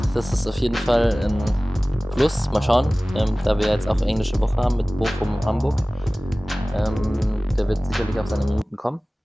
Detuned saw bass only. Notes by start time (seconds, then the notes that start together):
0.04 F#1
1.11 C#2
1.47 F#1
2.55 C#2
2.91 F#2
3.27 F#1
4.02 F1
4.23 E1
4.35 F#1
5.42 C#2
5.78 F#1
6.86 C#2
7.22 F#1
8.30 C#2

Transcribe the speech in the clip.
Das ist auf jeden Fall ein Plus. Mal schauen, ähm, da wir jetzt auch englische Woche haben mit Bochum, Hamburg. Ähm, der wird sicherlich auf seine Minuten kommen.